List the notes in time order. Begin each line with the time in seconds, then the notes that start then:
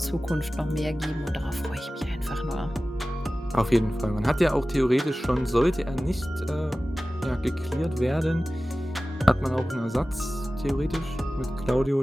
Already playing: A#1 C#3 G#3 A#3 F4 C#5
0.03 C#4 A#4, closed hi-hat
0.28 F#6, closed hi-hat
0.53 C#4, closed hi-hat
0.77 C#4, closed hi-hat
1.02 C#4 G#6, clap, closed hi-hat
1.27 C#2 C#5 F#6, kick, closed hi-hat
1.52 C#4, closed hi-hat
1.65 cross-stick
1.77 C#5 F6, closed hi-hat
2.01 F#1 F#3 F4 A#4, kick, closed hi-hat
2.26 D#6, closed hi-hat
2.51 F4, closed hi-hat
2.76 F#1 F4, kick, closed hi-hat
3.00 F4 C#6, clap, closed hi-hat
3.25 F#1 F5 D#6, kick, closed hi-hat
3.50 F4, closed hi-hat
3.75 F5, cross-stick, closed hi-hat
3.99 F4 G#4, closed hi-hat
4.25 F#1 F6, kick, closed hi-hat
4.49 F4, closed hi-hat
4.74 F4, closed hi-hat
4.99 F4 F#6, clap, closed hi-hat
5.24 F#1 F5 F6, kick, closed hi-hat
5.36 cross-stick
5.48 F4, closed hi-hat
5.61 cross-stick
5.74 F5, closed hi-hat
5.98 D#2 C#4 D#4 F#4, kick, closed hi-hat
6.22 F6, closed hi-hat
6.48 C#4, closed hi-hat
6.72 D#2 C#4, kick, closed hi-hat
6.97 C#4 D#6, clap, closed hi-hat
7.22 D#2 C#5 F6, kick, closed hi-hat
7.47 C#4, closed hi-hat
7.72 C#5, cross-stick, closed hi-hat
7.97 C#4, closed hi-hat
8.21 F#6, closed hi-hat
8.46 C#4, closed hi-hat
8.70 C#4, closed hi-hat
8.95 C#4 G#6, clap, closed hi-hat
9.20 F#2 C#5 F#6, kick, closed hi-hat
9.45 C#4, closed hi-hat
9.58 cross-stick
9.70 C#5 F6, closed hi-hat
9.95 F1 C3 F3 G#3 F4, kick, closed hi-hat
10.20 D#6, closed hi-hat
10.44 G#3, closed hi-hat
10.69 F1 G#3, kick, closed hi-hat
10.94 G#3 C#6, clap, closed hi-hat
11.19 F1 G#4 D#6, kick, closed hi-hat
11.43 G#3, closed hi-hat
11.68 G#4, cross-stick, closed hi-hat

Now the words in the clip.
Zukunft noch mehr geben und darauf freue ich mich einfach nur. Auf jeden Fall. Man hat ja auch theoretisch schon sollte er nicht, äh, ja, gecleared werden, hat man auch 'n Ersatz theoretisch mit Claudio.